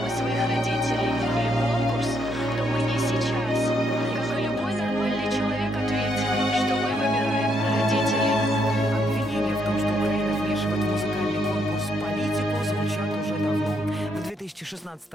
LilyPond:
<<
  \new Staff \with { instrumentName = "Violin section" } { \time 4/4 \key gis \phrygian \tempo 4 = 51 g''4 eis''8. dis''16 cis''4 dis''4 | r4 fis''4 gis''8 a''4 cis''8 | dis''2.~ dis''8 r8 | }
  \new Staff \with { instrumentName = "Violin section" } { \time 4/4 \key gis \phrygian << { dis''2 dis''4 dis''4 | dis''4 dis''4 cis''2 | cis''4 fis'4 gis'4 dis'8. e'16 | } \\ { dis'2 dis'4 dis'4 | gis'4 gis'8 fis'8 e'2 | gis'4 r2. | } >> }
  \new Staff \with { instrumentName = "Viola section" } { \time 4/4 \key gis \phrygian <g cis'>2 <g cis'>4 <g cis'>4 | <gis bis>4 <gis bis>4 <gis cis'>2 | <gis dis'>2 <gis dis'>2 | }
  \new Staff \with { instrumentName = "Cello section" } { \clef bass \time 4/4 \key gis \phrygian ais,1 | gis,2 a,2 | gis,1 | }
  \new Staff \with { instrumentName = "Double bass section" } { \clef bass \time 4/4 \key gis \phrygian ais,,1 | gis,,2 a,,2 | gis,,1 | }
>>